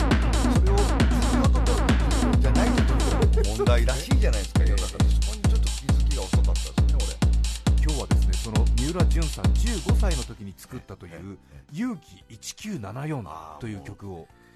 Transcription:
0.11 kick, snare, closed hi-hat
0.22 A1, closed hi-hat
0.33 A1, open hi-hat
0.44 A1, closed hi-hat, high conga
0.55 kick, closed hi-hat
0.67 A2, closed hi-hat
0.78 A1, open hi-hat
0.89 A1, closed hi-hat
1.00 kick, snare, closed hi-hat
1.11 A1, closed hi-hat, high conga
1.22 A1, open hi-hat
1.33 A1, closed hi-hat, high conga
1.44 kick, closed hi-hat
1.55 A1, closed hi-hat
1.67 A1, open hi-hat
1.78 A1, closed hi-hat
1.89 kick, snare, closed hi-hat
2.00 A1, closed hi-hat
2.11 A1, open hi-hat
2.22 A1, closed hi-hat, high conga
2.33 kick, closed hi-hat, high conga
2.44 A2, closed hi-hat
2.55 A1, open hi-hat, high conga
2.67 A1, snare, open hi-hat, high conga
2.78 kick, snare, closed hi-hat
2.89 A1, closed hi-hat
3.00 A1, open hi-hat
3.11 A1, closed hi-hat
3.22 kick, closed hi-hat
3.33 closed hi-hat
3.44 open hi-hat
3.55 closed hi-hat
3.67 kick, closed hi-hat
3.78 closed hi-hat
3.89 open hi-hat
4.00 closed hi-hat
4.11 kick, closed hi-hat
4.22 closed hi-hat
4.33 open hi-hat
4.44 closed hi-hat
4.55 kick, closed hi-hat
4.67 closed hi-hat
4.78 open hi-hat
4.89 closed hi-hat
5.00 kick, closed hi-hat
5.11 closed hi-hat
5.22 open hi-hat
5.33 closed hi-hat
5.44 kick, closed hi-hat
5.55 closed hi-hat
5.67 open hi-hat
5.78 closed hi-hat
5.89 kick, closed hi-hat
6.00 closed hi-hat
6.11 open hi-hat
6.22 open hi-hat
6.33 kick, closed hi-hat
6.44 closed hi-hat
6.55 open hi-hat
6.67 closed hi-hat
6.78 kick, closed hi-hat
6.89 closed hi-hat
7.00 open hi-hat
7.11 closed hi-hat
7.22 kick, closed hi-hat
7.33 closed hi-hat
7.44 open hi-hat
7.56 closed hi-hat
7.67 kick, closed hi-hat
7.78 closed hi-hat
7.89 open hi-hat
8.00 closed hi-hat
8.11 kick, closed hi-hat
8.22 closed hi-hat
8.33 open hi-hat
8.44 closed hi-hat
8.55 kick, closed hi-hat
8.67 closed hi-hat
8.78 open hi-hat
8.89 closed hi-hat
9.00 kick, closed hi-hat
9.11 closed hi-hat
9.22 open hi-hat
9.33 closed hi-hat
9.44 kick, closed hi-hat
9.55 closed hi-hat
9.67 open hi-hat
9.78 open hi-hat
9.89 kick, closed hi-hat
10.00 closed hi-hat
10.11 open hi-hat
10.22 closed hi-hat

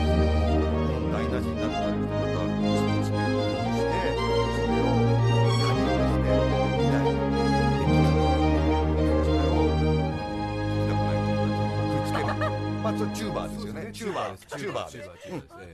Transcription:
Already playing: D#2 D#5 G5
0.07 F2 A#3 G4
0.21 D#2 G3 D#4
0.34 A#3 G4
0.46 D#2 G3 D#4 F5
0.61 A#3 G4 D#5
0.74 G3 D#4 C#5
0.88 A#3 G4 C5
1.01 F2 G3 D#4 A#4
1.15 A#3 G4 C#5
1.28 G2 G3 D#4 C5
1.42 A#3 G4 C#5
1.54 G#1 G#2 G#3 D#4 D#5
1.68 C4 G#4 F5
1.81 G#3 D#4 D#5
1.95 C4 G#4
2.08 G#3 D#4 D#5
2.21 C4 G#4
2.34 G#3 D#4
2.48 C4 G#4
2.61 G#3 D#4 C5 F5
2.74 C4 G#4
2.86 G#3 D#4 G5
3.00 C4 G#4
3.12 G#3 D#4 C5 G#5
3.27 C4 G#4
3.38 G#3 D#4 F5
3.53 C4 G#4
3.65 A#1 A#2 A#3 G4 A#4 G5
3.78 C#4 A#4 G#5
3.91 A#3 G4 A#5
4.04 C#4 A#4
4.17 A#3 G4 C6
4.30 C#4 A#4
4.42 A#3 G4 A#5
4.56 C#4 A#4
4.69 A#3 G4 G5
4.82 C#4 A#4
4.94 A#3 G4
5.07 C#4 A#4 G#5
5.20 A#3 G4 A#5
5.34 C#4 A#4
5.46 A#3 G4 C#6
5.60 C#4 A#4
5.72 C2 C3 C4 G#4 D#5
5.86 D#4 C5 F5
5.98 C4 G#4 D#5
6.11 D#4 C5
6.24 C4 G#4 C5 D#5
6.38 D#4 C5
6.51 C4 G#4 G5
6.65 D#4 C5
6.77 C#2 C#3 A#3 A#4 F5
6.91 C#4 G#4
7.05 A#3 A#4 G5
7.18 C#4 G#4
7.31 A#3 G#4 A#4 G#5
7.45 C#4 G#4
7.58 A#3 A#4
7.73 C#4 G#4 A#5
7.85 D#2 D#3 D#4 A#4 C5 G5
8.00 C#4 G4
8.13 D#4 A#4 G5
8.28 C#4 G4
8.41 D#4 A#4 D#5
8.55 C#4 G4 F5
8.68 D#4 A#4 G5
8.82 C#4 G4
8.96 D#4 A#4 C5 D#5
9.11 C#4 G4
9.25 D#4 A#4 F5
9.40 C#4 G4
9.54 D#4 A#4 G5
9.68 C#4 G4
9.83 D#4 A#4
9.99 C#4 G4
10.12 G#1 G#2 D#4 G#4 C5 G#5

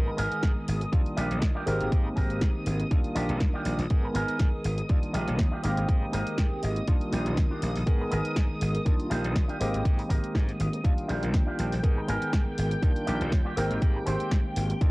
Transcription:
Already playing: D#3 G#3 B3 G#4 A#4 D#6
0.06 muted clean electric guitar stroke
0.17 G#1 B3 G#4 A#4, open hi-hat
0.32 closed hi-hat
0.43 G#2, kick, snare, closed hi-hat
0.68 G#1, open hi-hat
0.80 muted clean electric guitar stroke, closed hi-hat
0.92 D#2 D#3 G3 A#3 D4 F4, kick, closed hi-hat
1.06 closed hi-hat
1.17 A#1 D4 F4 G4, open hi-hat
1.31 A#1, closed hi-hat
1.42 D#2, kick, snare, closed hi-hat
1.55 D4 F4 G4
1.66 G#1 D#3 G#3 A#3 C4 G4 A#4, open hi-hat
1.80 G#1, closed hi-hat
1.92 kick, closed hi-hat
2.05 muted clean electric guitar stroke
2.16 G#1 C4 G4 A#4, kick, snare, open hi-hat
2.30 closed hi-hat
2.41 G#2, kick, snare, closed hi-hat
2.66 G#1, open hi-hat
2.79 muted clean electric guitar stroke, closed hi-hat
2.91 D#2 D#3 G3 A#3 D4 F4 D#6, kick, closed hi-hat
3.04 closed hi-hat
3.15 A#1 D4 F4 G4, open hi-hat
3.29 A#1, closed hi-hat
3.40 D#2, kick, snare, closed hi-hat
3.54 D4 F4 G4
3.65 A#1, open hi-hat
3.79 A#1, open hi-hat
3.90 G#2 D#3 G#3 B3 G#4 A#4, kick, closed hi-hat
4.03 muted clean electric guitar stroke
4.14 G#1 B3 G#4 A#4, open hi-hat
4.28 closed hi-hat
4.39 G#2, kick, snare, closed hi-hat
4.64 G#1, open hi-hat
4.77 muted clean electric guitar stroke, closed hi-hat
4.89 D#2 D#3 G3 A#3 D4 F4, kick, closed hi-hat
5.03 closed hi-hat
5.13 A#1 D4 F4 G4, open hi-hat
5.28 A#1, closed hi-hat
5.39 D#2, kick, snare, closed hi-hat
5.51 D4 F4 G4
5.63 G#1 D#3 G#3 A#3 C4 G4 A#4, open hi-hat
5.77 G#1, closed hi-hat
5.89 G#2, kick, closed hi-hat
6.01 muted clean electric guitar stroke
6.12 G#1 C4 G4 A#4 A#5, open hi-hat
6.27 closed hi-hat
6.38 G#2 G5, kick, snare, closed hi-hat
6.63 G#1 D#5, open hi-hat
6.76 muted clean electric guitar stroke, closed hi-hat
6.87 D#2 D#3 G3 A#3 D4 F4, kick, closed hi-hat
7.01 closed hi-hat
7.12 A#1 D4 F4 G4, open hi-hat
7.26 A#1, closed hi-hat
7.37 D#2, kick, snare, closed hi-hat
7.50 D4 F4 G4
7.62 A#1, open hi-hat
7.75 A#1, open hi-hat
7.86 D#3 G#3 B3 G#4 A#4, kick, closed hi-hat
8.00 muted clean electric guitar stroke
8.11 G#1 B3 G#4 A#4, open hi-hat
8.25 closed hi-hat
8.36 G#2, kick, snare, closed hi-hat
8.61 G#1, open hi-hat
8.74 muted clean electric guitar stroke, closed hi-hat
8.85 D#2 D#3 G3 A#3 D4 F4, kick, closed hi-hat
9.00 closed hi-hat
9.10 A#1 D4 F4 G4, open hi-hat
9.24 A#1, closed hi-hat
9.36 D#2, kick, snare, closed hi-hat
9.48 D4 F4 G4, closed hi-hat
9.60 G#1 D#3 G#3 A#3 C4 G4 A#4, open hi-hat
9.74 G#1, closed hi-hat
9.85 G#2, kick, closed hi-hat
9.98 muted clean electric guitar stroke, open hi-hat
10.09 G#1 C4 G4 A#4, kick, snare, open hi-hat
10.24 muted slap bass stroke, closed hi-hat
10.35 G#2, kick, snare, closed hi-hat
10.49 closed hi-hat
10.60 G#1, open hi-hat
10.72 muted clean electric guitar stroke, closed hi-hat
10.84 D#2 D#3 G3 A#3 D4 F4 G5, kick, closed hi-hat
10.98 closed hi-hat
11.08 A#1 D4 F4 G4, open hi-hat
11.23 A#1, closed hi-hat
11.34 D#2, kick, snare, closed hi-hat
11.47 D4 F4 G4
11.59 A#1, open hi-hat
11.72 A#1, open hi-hat
11.83 D#3 G#3 B3 G#4 A#4, kick, closed hi-hat
11.96 muted clean electric guitar stroke
12.08 G#1 B3 G#4 A#4, open hi-hat
12.22 closed hi-hat
12.33 G#2, kick, snare, closed hi-hat
12.58 G#1, open hi-hat
12.71 muted clean electric guitar stroke, closed hi-hat
12.82 D#2 D#3 G3 A#3 D4 F4, kick, closed hi-hat
12.96 closed hi-hat
13.07 A#1 D4 F4 G4, open hi-hat
13.21 A#1, closed hi-hat
13.32 D#2, kick, snare, closed hi-hat
13.45 D4 F4 G4
13.56 G#1 D#3 G#3 A#3 C4 G4 A#4, open hi-hat
13.71 G#1, closed hi-hat
13.82 G#2, kick, closed hi-hat
13.95 muted clean electric guitar stroke
14.06 G#1 C4 G4 C5, open hi-hat
14.20 closed hi-hat
14.31 G#2, kick, snare, closed hi-hat
14.56 G#1, open hi-hat
14.69 muted clean electric guitar stroke, closed hi-hat
14.80 D#2 D#3 G3 A#3 D4 F4, kick, closed hi-hat

